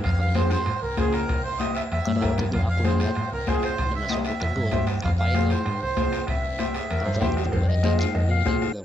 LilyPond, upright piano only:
\new Staff \with { instrumentName = "Upright piano" } { \time 4/4 \key f \minor \tempo 4 = 192 r4 <f' aes' c''>8 r4. <f' aes' c''>8 r8 | r4 <e' g' c''>8 r4. <e' g' bes'>8 r8 | r4 <f' aes' c''>8 r4. <f' aes' c''>8 r8 | r4 <e' g' c''>8 r4. <e' g' c''>8 r8 |
r4 <f' aes' c''>8 r4. <f' aes' c''>8 r8 | r4 <e' g' c''>8 r4. <e' g' c''>8 r8 | r4 <f' aes' c''>8 r4. <f' aes' c''>8 r8 | }